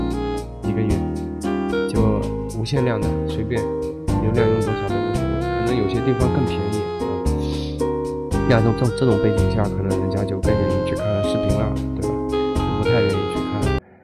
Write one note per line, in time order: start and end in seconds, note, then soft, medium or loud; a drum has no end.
0.00 0.86 A#1 loud
0.00 0.87 A#2 medium
0.00 0.37 D#3 medium
0.00 0.37 G#3 medium
0.00 0.37 C#4 medium
0.00 0.15 F4 medium
0.10 0.38 G#4 medium
0.10 closed hi-hat soft
0.10 shaker soft
0.37 closed hi-hat soft
0.37 shaker medium
0.63 1.39 G3 medium
0.63 1.39 C#4 medium
0.63 1.39 F4 medium
0.63 kick soft
0.63 closed hi-hat soft
0.63 shaker soft
0.89 1.92 D#2 loud
0.89 1.93 D#3 medium
0.89 kick medium
0.89 cross-stick medium
0.89 closed hi-hat medium
0.89 shaker medium
1.16 closed hi-hat soft
1.16 shaker soft
1.42 1.92 G3 medium
1.42 1.92 C#4 medium
1.42 1.92 F4 medium
1.42 cross-stick medium
1.42 closed hi-hat soft
1.42 shaker medium
1.46 1.69 G4 medium
1.69 1.88 A#4 medium
1.69 kick soft
1.69 closed hi-hat soft
1.69 shaker soft
1.95 2.98 G#1 loud
1.95 2.99 G#3 medium
1.95 2.48 C4 medium
1.95 2.48 G4 medium
1.95 2.49 A#4 medium
1.95 kick medium
1.95 closed hi-hat medium
1.95 shaker medium
2.22 cross-stick medium
2.22 closed hi-hat soft
2.22 shaker soft
2.49 closed hi-hat soft
2.49 shaker medium
2.75 3.51 C4 medium
2.75 3.51 G4 medium
2.75 3.51 A#4 medium
2.75 kick soft
2.75 closed hi-hat soft
2.75 shaker soft
3.01 4.04 D#2 loud
3.01 4.05 D#3 medium
3.01 kick medium
3.01 closed hi-hat medium
3.01 shaker medium
3.29 cross-stick medium
3.29 closed hi-hat soft
3.29 shaker soft
3.55 3.89 C4 medium
3.55 3.89 G4 medium
3.55 3.89 A#4 medium
3.55 closed hi-hat soft
3.55 shaker medium
3.82 kick soft
3.82 closed hi-hat soft
3.82 shaker soft
4.08 5.10 G1 loud
4.08 5.11 G2 medium
4.08 4.61 F3 medium
4.08 4.61 A#3 medium
4.08 4.61 D4 medium
4.08 kick medium
4.08 cross-stick medium
4.08 closed hi-hat medium
4.08 shaker medium
4.34 4.69 A4 medium
4.34 closed hi-hat soft
4.34 shaker soft
4.60 closed hi-hat soft
4.60 shaker medium
4.67 4.89 G4 medium
4.87 5.63 E3 medium
4.87 5.63 A#3 medium
4.87 5.19 F4 medium
4.87 kick soft
4.87 closed hi-hat soft
4.87 shaker soft
5.14 6.16 C2 loud
5.14 6.17 C3 medium
5.14 kick medium
5.14 cross-stick medium
5.14 closed hi-hat medium
5.14 shaker medium
5.18 5.43 E4 medium
5.41 5.71 F4 medium
5.41 closed hi-hat soft
5.41 shaker soft
5.67 6.16 E3 medium
5.67 6.16 A#3 medium
5.67 6.16 C#4 medium
5.67 5.98 F#4 medium
5.67 cross-stick medium
5.67 closed hi-hat soft
5.67 shaker medium
5.94 6.25 G4 medium
5.94 kick soft
5.94 closed hi-hat soft
5.94 shaker soft
6.20 7.22 F2 medium
6.20 7.24 F3 medium
6.20 6.73 C4 medium
6.20 6.73 D#4 medium
6.20 6.74 G#4 medium
6.20 7.28 G#4 medium
6.20 kick medium
6.20 closed hi-hat medium
6.20 shaker medium
6.47 cross-stick medium
6.47 closed hi-hat soft
6.47 shaker soft
6.73 closed hi-hat soft
6.73 shaker medium
6.99 7.75 C4 medium
6.99 7.75 F#4 medium
6.99 7.75 A#4 medium
6.99 kick soft
6.99 closed hi-hat soft
6.99 shaker soft
7.25 8.28 D2 loud
7.25 8.29 D3 medium
7.25 kick medium
7.25 closed hi-hat medium
7.25 shaker medium
7.52 cross-stick medium
7.52 closed hi-hat soft
7.52 shaker soft
7.79 8.28 C4 medium
7.79 8.28 F#4 medium
7.79 8.29 A#4 medium
7.79 closed hi-hat soft
7.79 shaker medium
8.04 kick soft
8.04 closed hi-hat soft
8.04 shaker soft
8.31 9.34 G1 medium
8.31 9.36 G3 medium
8.31 8.85 C#4 medium
8.31 8.85 F4 medium
8.31 8.90 G4 medium
8.31 8.85 A#4 medium
8.31 kick medium
8.31 cross-stick medium
8.31 closed hi-hat medium
8.31 shaker medium
8.57 closed hi-hat soft
8.57 shaker soft
8.84 closed hi-hat soft
8.84 shaker medium
8.88 9.66 A#4 medium
9.10 9.86 C4 medium
9.10 9.86 E4 medium
9.10 9.86 A#4 medium
9.10 kick soft
9.10 closed hi-hat soft
9.10 shaker soft
9.36 10.40 F#1 loud
9.36 10.40 F#3 medium
9.36 kick medium
9.36 cross-stick medium
9.36 closed hi-hat medium
9.36 shaker medium
9.64 closed hi-hat soft
9.64 shaker soft
9.89 10.39 C4 medium
9.89 10.39 E4 medium
9.89 10.39 A#4 medium
9.89 cross-stick medium
9.89 closed hi-hat soft
9.89 shaker medium
10.17 kick soft
10.17 closed hi-hat soft
10.17 shaker soft
10.43 11.45 F1 loud
10.43 11.47 F3 medium
10.43 10.97 C4 medium
10.43 10.97 D#4 medium
10.43 10.97 G#4 medium
10.43 kick medium
10.43 closed hi-hat medium
10.43 shaker medium
10.47 11.00 C5 medium
10.69 cross-stick medium
10.69 closed hi-hat soft
10.69 shaker soft
10.96 11.77 D#5 loud
10.96 closed hi-hat soft
10.96 shaker medium
11.23 11.99 C4 medium
11.23 11.99 D#4 medium
11.23 11.99 G#4 medium
11.23 kick soft
11.23 closed hi-hat soft
11.23 shaker soft
11.49 12.52 C2 loud
11.49 12.53 C3 medium
11.49 kick medium
11.49 closed hi-hat medium
11.49 shaker medium
11.76 cross-stick medium
11.76 closed hi-hat soft
11.76 shaker soft
12.02 12.52 C4 medium
12.02 12.52 D#4 medium
12.02 12.52 G#4 medium
12.02 closed hi-hat soft
12.02 shaker medium
12.29 12.56 G#4 medium
12.29 kick soft
12.29 closed hi-hat soft
12.29 shaker soft
12.55 13.58 F1 loud
12.55 13.59 F3 medium
12.55 13.31 C4 medium
12.55 13.31 D#4 medium
12.55 13.31 G#4 medium
12.55 kick medium
12.55 cross-stick medium
12.55 closed hi-hat medium
12.55 shaker medium
12.59 12.82 G#4 medium
12.83 13.15 A#4 loud
12.83 closed hi-hat soft
12.83 shaker soft
13.09 closed hi-hat soft
13.09 shaker medium
13.14 13.64 G#4 medium
13.35 13.79 C4 medium
13.35 13.79 D#4 medium
13.35 13.79 G#4 medium
13.35 kick soft
13.35 closed hi-hat soft
13.35 shaker soft
13.62 13.79 C2 loud
13.62 13.79 C3 medium
13.62 kick medium
13.62 cross-stick medium
13.62 closed hi-hat medium
13.62 shaker medium
13.66 13.79 G4 medium